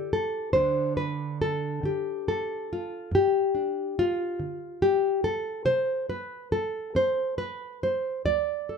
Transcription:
Already playing: D3 G4 A4 D5
0.13 A4
0.53 D2 D3 D4 C5
0.97 B4
1.42 A4
1.83 D3 G4
2.28 A4
2.73 F4
3.11 G2 G4
3.55 D4
3.99 F4
4.40 D3
4.82 G4
5.24 A4
5.65 C3 C5
6.10 B4
6.52 A4
6.95 C4 C5
7.38 B4
7.83 C5
8.25 D2 D5
8.69 A4

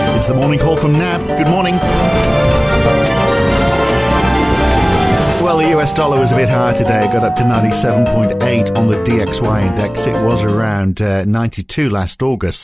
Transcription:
Already playing: A1 D5
0.07 C3 C4 C5, cowbell, high conga, low agogo, maracas
0.25 E3 E4 G4 C5, high conga, maracas
0.42 B4, cowbell, high conga, low agogo, claves, maracas
0.59 D2 D3 D4 A4 D5, cowbell, high conga, maracas
0.77 cowbell, high conga, low agogo, maracas
0.94 G#1 F#3 F#4 A4, high conga, low agogo, claves, maracas
1.11 G1 F#3 F#4 A4, cowbell, high conga, maracas
1.28 D3 D4 D5 F#5, high conga, low agogo, maracas
1.46 cowbell, high conga, low agogo, claves, maracas
1.63 F#3 F#4 G4, high conga, maracas
1.80 D3 D4 D5, cowbell, high conga, low agogo, maracas
1.98 D2 G3 F#4 G4 E5, cowbell, high conga, low conga, low agogo, claves, maracas
2.16 cowbell, high conga, low conga, low agogo, maracas
2.33 D3 D4 D5, high conga, maracas
2.50 C#2 G3 F#4 G4, cowbell, high conga, low timbale, low agogo, claves, maracas
2.68 cowbell, high conga, maracas
2.85 C#3 C#4 C#5, cowbell, high conga, low agogo, maracas
3.03 E3 E4 G4 E5, high conga
3.19 C#5, cowbell, high conga, low agogo, claves, maracas
3.38 F#2 C#3 C#4 C#5, cowbell, high conga, maracas
3.55 cowbell, high conga, low agogo, maracas
3.72 C#2 E3 E4 F#4, high conga, low agogo, claves
3.90 B1 E3 E4 F#4, cowbell, high conga, low timbale, maracas
4.07 D3 D4 D5 A5, high conga, low agogo, maracas
4.25 cowbell, low agogo, claves, maracas
4.42 F#3 F#4 A4, high conga, maracas
4.60 D3 D4 D5, cowbell, high conga, low agogo, maracas
4.77 F#2 F#3 F#4 A4 G#5, cowbell, high conga, low conga, low agogo, claves, maracas
4.94 F#5, cowbell, low agogo, maracas
5.12 D3 D4 D5 E5, high conga, maracas
5.29 D#2 F#3 F#4 A4, cowbell, high conga, low agogo, claves, maracas
5.46 G5, cowbell, maracas
5.63 C#3 C#4 C#5, cowbell, high conga, low agogo, maracas
5.81 G3 G4 A#4, high conga, maracas
5.98 cowbell, high conga, low agogo, claves, maracas
6.15 A#1 C#3 C#4 C#5 F5, cowbell, high conga, maracas
6.33 D#5, cowbell, high conga, low agogo, maracas
6.50 A#1 G3 G4 A#4 C#5, high conga, low agogo, claves
6.67 G#1 G3 G4 A#4, cowbell, high conga, maracas
6.85 B2 B3 B4 F#5, high conga, low agogo, maracas
7.02 cowbell, high conga, low agogo, claves, maracas
7.19 D#3 D#4 F#4, high conga, maracas
7.37 B2 B3 B4, cowbell, high conga, low agogo, maracas
7.54 G#2 D#3 D#4 F#4 F5, cowbell, high conga, low conga, low agogo, claves, maracas
7.71 cowbell, high conga, low agogo, maracas
7.88 B2 B3 B4 D#5, maracas
8.06 G2 D#3 D#4 F#4, cowbell, high conga, low agogo, claves, maracas
8.23 B4, cowbell, maracas
8.40 B2 B3 B4 D5, cowbell, low agogo, maracas
8.58 D3 D4 F4 B4
8.75 cowbell, high conga, low agogo, claves, maracas
8.92 F2 A2 A3 A4, cowbell, maracas
9.10 cowbell, high conga, high timbale, low agogo, maracas
9.21 high timbale
9.27 C2 C3 C4 D#4, high conga, low agogo, claves
9.44 A#1 C3 C4 D#4, cowbell, high conga, low timbale, maracas
9.56 low timbale
9.62 A#2 A#3 A#4, high conga, low agogo, maracas
9.67 low timbale
9.79 A3 C4 D4, high conga, low agogo, claves, maracas
9.97 A3 D4 F4 A4, high conga
10.13 C4 F4 A4 C5, high conga, low agogo, maracas
10.30 D2, high conga, low conga, low agogo, claves, maracas
10.48 high conga, low conga, low agogo, maracas
10.66 high conga

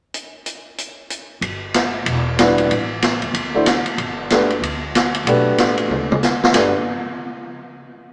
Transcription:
0.14 closed hi-hat
0.46 closed hi-hat
0.78 closed hi-hat
1.10 closed hi-hat
1.41 G1, ride
1.74 snare, hi-hat pedal, ride
2.06 E1, ride
2.39 G3 D4 E4 F#4 B4, snare, hi-hat pedal, ride
2.58 ride
2.70 A1, ride
3.02 snare, hi-hat pedal, ride
3.22 D#2, ride
3.34 D2, ride
3.54 A3 D4 E4 F#4 C5
3.66 snare, hi-hat pedal, ride
3.85 muted upright bass stroke, ride
3.98 G1, ride
4.30 A3 D4 F#4 G4 B4, snare, hi-hat pedal, ride
4.50 ride
4.61 D2, ride
4.95 snare, hi-hat pedal, ride
5.15 ride
5.25 B1 A3 D4 F#4 G4 B4, ride
5.57 A1, snare, hi-hat pedal, ride
5.78 ride
5.89 D2, mid tom
6.12 mid tom
6.23 snare, hi-hat pedal
6.43 snare
6.52 G1 A3 D4 F#4 G4 B4, snare, ride bell

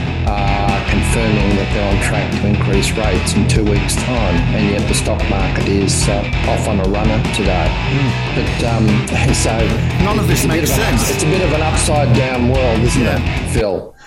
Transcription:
0.06 E1 E2 B2
0.27 kick, crash
0.37 E1 E2 B2
0.47 F#1 F#2 C#3, kick
0.57 E1 E2 B2
0.67 B1 B2 F#3, snare, crash
0.78 muted picked electric bass stroke, muted distorted electric guitar stroke
0.88 E1 E2 B2 E3, kick
1.09 B1 B2 F#3, kick, crash
1.19 A1 A2 E3
1.30 C2 C3 G3
1.40 B1 B2 F#3 B3, kick
1.51 snare, crash
1.71 G1 G2 D3 G3, kick
1.91 E1 E2 B2, kick, crash
2.01 E1 E2 B2
2.11 F#1 F#2 C#3
2.22 E1 E2 B2
2.32 E1 E2 B2, snare, crash
2.52 E1 E2 B2
2.63 E1 E2 B2
2.73 C2 C3 G3, kick, crash
2.83 E1 E2 B2
2.93 muted picked electric bass stroke, muted distorted electric guitar stroke
3.04 E1 E2 B2 E3, kick
3.15 snare, crash
3.25 E1 E2 B2
3.35 E1 E2 B2
3.56 kick, crash
3.66 E1 E2 B2
3.76 F#1 F#2 C#3, kick
3.85 E1 E2 B2
3.96 B1 B2 F#3, snare, crash
4.07 muted picked electric bass stroke, muted distorted electric guitar stroke
4.17 E1 E2 B2 E3, kick
4.37 E1 E2 B2, kick, crash
4.48 E1 E2 B2
4.57 D2 D3 A3
4.69 E1 E2 B2
4.78 snare, crash
4.89 C2 C3 G3, kick
4.98 E1 E2 B2
5.19 E1 E2 B2, kick, crash
5.29 E1 E2 B2
5.40 F#1 F#2 C#3, kick
5.50 E1 E2 B2
5.60 E1 E2 B2, snare, crash
5.80 E1 E2 B2
5.91 E1 E2 B2
6.02 C2 C3 G3, kick, crash
6.12 E1 E2 B2
6.22 muted picked electric bass stroke, muted distorted electric guitar stroke
6.33 E1 E2 B2 E3, kick
6.44 snare, crash
6.53 E1 E2 B2
6.63 E1 E2 B2
6.84 kick, crash
6.94 E1 E2 B2
7.05 F#1 F#2 C#3, kick
7.15 E1 E2 B2
7.25 B1 B2 F#3, snare, crash
7.36 muted picked electric bass stroke, muted distorted electric guitar stroke
7.45 E1 E2 B2 E3, kick
7.66 B1 B2 F#3, kick, crash
7.76 A1 A2 E3
7.85 C2 C3 G3
7.95 B1 B2 F#3 B3
8.07 snare
8.27 G1 G2 D3 G3, mid tom
8.37 floor tom
8.46 E1 E2 B2, kick, crash
8.57 E1 E2 B2
8.68 E1 E2 B2, ride
8.88 C2 C3 G3, snare, ride
8.98 muted distorted electric guitar stroke, muted picked electric bass stroke
9.08 E1 E2 B2, ride
9.28 E1 E2 B2 E3, kick, ride
9.49 E1 E2 B2, ride
9.59 A1 A2 E3, kick
9.69 E1 E2 B2, snare, ride
9.90 E1 E2 B2, ride
9.99 F#1 F#2 C#3, kick
10.10 E1 E2 B2, kick, ride
10.29 E1 E2 B2, kick, ride
10.39 E1 E2 B2
10.49 E1 E2 B2, snare, ride
10.69 F#1 F#2 C#3 F#3, kick, ride
10.73 F#2 C#3 F#3
10.91 E1 E2 B2, kick, ride
11.01 G1 G2 D3 G3
11.13 ride
11.34 snare, ride
11.42 E1 E2 B2 E3, kick
11.54 ride
11.65 snare
11.71 E1 E2 B2, kick, ride
11.82 E1 E2 B2
11.92 E1 E2 B2
11.96 ride
12.14 C2 C3 G3, snare, ride
12.25 muted distorted electric guitar stroke, muted picked electric bass stroke
12.34 E1 E2 B2, ride
12.54 E1 E2 B2 E3, kick, ride
12.75 E1 E2 B2, ride
12.86 A1 A2 E3, kick
12.95 E1 E2 B2, snare, ride
13.16 E1 E2 B2, ride
13.26 F#1 F#2 C#3, kick
13.36 E1 E2 B2, kick, ride
13.57 E1 E2 B2, kick, ride

